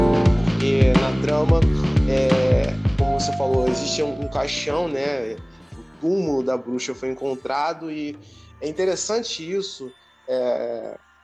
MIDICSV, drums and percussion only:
0, 0, Header, 1, 2, 480
1, 0, Start_track
1, 0, Tempo, 681818
1, 182, Time_signature, 4, 2, 24, 8
1, 7495, End_track
2, 0, Start_track
2, 0, Title_t, "Drums"
2, 96, Note_on_c, 9, 38, 35
2, 166, Note_off_c, 9, 38, 0
2, 180, Note_on_c, 9, 51, 69
2, 183, Note_on_c, 9, 36, 98
2, 251, Note_off_c, 9, 51, 0
2, 254, Note_off_c, 9, 36, 0
2, 334, Note_on_c, 9, 38, 34
2, 404, Note_off_c, 9, 38, 0
2, 424, Note_on_c, 9, 51, 58
2, 494, Note_off_c, 9, 51, 0
2, 572, Note_on_c, 9, 36, 112
2, 574, Note_on_c, 9, 51, 42
2, 642, Note_off_c, 9, 36, 0
2, 645, Note_off_c, 9, 51, 0
2, 665, Note_on_c, 9, 44, 53
2, 665, Note_on_c, 9, 51, 71
2, 673, Note_on_c, 9, 38, 109
2, 735, Note_off_c, 9, 44, 0
2, 735, Note_off_c, 9, 51, 0
2, 743, Note_off_c, 9, 38, 0
2, 905, Note_on_c, 9, 51, 52
2, 976, Note_off_c, 9, 51, 0
2, 1049, Note_on_c, 9, 36, 104
2, 1050, Note_on_c, 9, 51, 37
2, 1120, Note_off_c, 9, 36, 0
2, 1120, Note_off_c, 9, 51, 0
2, 1140, Note_on_c, 9, 36, 91
2, 1143, Note_on_c, 9, 51, 60
2, 1210, Note_off_c, 9, 36, 0
2, 1213, Note_off_c, 9, 51, 0
2, 1296, Note_on_c, 9, 38, 33
2, 1366, Note_off_c, 9, 38, 0
2, 1383, Note_on_c, 9, 36, 86
2, 1386, Note_on_c, 9, 51, 60
2, 1453, Note_off_c, 9, 36, 0
2, 1456, Note_off_c, 9, 51, 0
2, 1528, Note_on_c, 9, 51, 43
2, 1599, Note_off_c, 9, 51, 0
2, 1616, Note_on_c, 9, 44, 53
2, 1616, Note_on_c, 9, 51, 69
2, 1629, Note_on_c, 9, 38, 105
2, 1686, Note_off_c, 9, 44, 0
2, 1686, Note_off_c, 9, 51, 0
2, 1700, Note_off_c, 9, 38, 0
2, 1771, Note_on_c, 9, 36, 97
2, 1841, Note_off_c, 9, 36, 0
2, 1858, Note_on_c, 9, 51, 63
2, 1929, Note_off_c, 9, 51, 0
2, 2009, Note_on_c, 9, 36, 96
2, 2017, Note_on_c, 9, 38, 39
2, 2079, Note_off_c, 9, 36, 0
2, 2088, Note_off_c, 9, 38, 0
2, 2102, Note_on_c, 9, 51, 71
2, 2104, Note_on_c, 9, 36, 107
2, 2172, Note_off_c, 9, 51, 0
2, 2174, Note_off_c, 9, 36, 0
2, 2254, Note_on_c, 9, 38, 36
2, 2324, Note_off_c, 9, 38, 0
2, 2343, Note_on_c, 9, 51, 55
2, 2413, Note_off_c, 9, 51, 0
2, 2491, Note_on_c, 9, 36, 111
2, 2492, Note_on_c, 9, 51, 42
2, 2562, Note_off_c, 9, 36, 0
2, 2563, Note_off_c, 9, 51, 0
2, 2582, Note_on_c, 9, 44, 51
2, 2582, Note_on_c, 9, 51, 71
2, 2590, Note_on_c, 9, 38, 94
2, 2652, Note_off_c, 9, 44, 0
2, 2652, Note_off_c, 9, 51, 0
2, 2660, Note_off_c, 9, 38, 0
2, 2823, Note_on_c, 9, 51, 60
2, 2894, Note_off_c, 9, 51, 0
2, 2970, Note_on_c, 9, 36, 98
2, 2970, Note_on_c, 9, 51, 39
2, 3040, Note_off_c, 9, 36, 0
2, 3041, Note_off_c, 9, 51, 0
2, 3061, Note_on_c, 9, 36, 86
2, 3063, Note_on_c, 9, 51, 64
2, 3131, Note_off_c, 9, 36, 0
2, 3133, Note_off_c, 9, 51, 0
2, 3217, Note_on_c, 9, 38, 32
2, 3287, Note_off_c, 9, 38, 0
2, 3304, Note_on_c, 9, 36, 78
2, 3306, Note_on_c, 9, 51, 66
2, 3374, Note_off_c, 9, 36, 0
2, 3376, Note_off_c, 9, 51, 0
2, 3455, Note_on_c, 9, 51, 45
2, 3525, Note_off_c, 9, 51, 0
2, 3544, Note_on_c, 9, 44, 55
2, 3544, Note_on_c, 9, 51, 70
2, 3557, Note_on_c, 9, 38, 110
2, 3614, Note_off_c, 9, 44, 0
2, 3614, Note_off_c, 9, 51, 0
2, 3628, Note_off_c, 9, 38, 0
2, 3784, Note_on_c, 9, 51, 64
2, 3790, Note_on_c, 9, 36, 78
2, 3854, Note_off_c, 9, 51, 0
2, 3860, Note_off_c, 9, 36, 0
2, 3943, Note_on_c, 9, 38, 38
2, 4013, Note_off_c, 9, 38, 0
2, 4026, Note_on_c, 9, 36, 110
2, 4028, Note_on_c, 9, 51, 68
2, 4096, Note_off_c, 9, 36, 0
2, 4099, Note_off_c, 9, 51, 0
2, 4180, Note_on_c, 9, 38, 34
2, 4251, Note_off_c, 9, 38, 0
2, 4266, Note_on_c, 9, 51, 55
2, 4337, Note_off_c, 9, 51, 0
2, 4412, Note_on_c, 9, 36, 119
2, 4416, Note_on_c, 9, 51, 46
2, 4482, Note_off_c, 9, 36, 0
2, 4487, Note_off_c, 9, 51, 0
2, 4504, Note_on_c, 9, 44, 52
2, 4504, Note_on_c, 9, 51, 72
2, 4511, Note_on_c, 9, 38, 103
2, 4574, Note_off_c, 9, 44, 0
2, 4574, Note_off_c, 9, 51, 0
2, 4582, Note_off_c, 9, 38, 0
2, 4745, Note_on_c, 9, 51, 57
2, 4815, Note_off_c, 9, 51, 0
2, 4889, Note_on_c, 9, 36, 89
2, 4889, Note_on_c, 9, 51, 42
2, 4959, Note_off_c, 9, 36, 0
2, 4959, Note_off_c, 9, 51, 0
2, 4979, Note_on_c, 9, 36, 84
2, 4982, Note_on_c, 9, 51, 65
2, 5050, Note_off_c, 9, 36, 0
2, 5053, Note_off_c, 9, 51, 0
2, 5133, Note_on_c, 9, 38, 33
2, 5204, Note_off_c, 9, 38, 0
2, 5219, Note_on_c, 9, 51, 70
2, 5221, Note_on_c, 9, 36, 91
2, 5290, Note_off_c, 9, 51, 0
2, 5291, Note_off_c, 9, 36, 0
2, 5367, Note_on_c, 9, 51, 43
2, 5437, Note_off_c, 9, 51, 0
2, 5455, Note_on_c, 9, 44, 51
2, 5455, Note_on_c, 9, 51, 70
2, 5468, Note_on_c, 9, 38, 96
2, 5525, Note_off_c, 9, 44, 0
2, 5525, Note_off_c, 9, 51, 0
2, 5538, Note_off_c, 9, 38, 0
2, 5609, Note_on_c, 9, 36, 86
2, 5679, Note_off_c, 9, 36, 0
2, 5697, Note_on_c, 9, 51, 58
2, 5767, Note_off_c, 9, 51, 0
2, 5846, Note_on_c, 9, 36, 96
2, 5847, Note_on_c, 9, 51, 40
2, 5853, Note_on_c, 9, 38, 35
2, 5917, Note_off_c, 9, 36, 0
2, 5917, Note_off_c, 9, 51, 0
2, 5923, Note_off_c, 9, 38, 0
2, 7495, End_track
0, 0, End_of_file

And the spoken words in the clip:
porque na trama, é, como você falou, existe um, um caixão, né? O túmulo da bruxa foi encontrado e é interessante isso. É,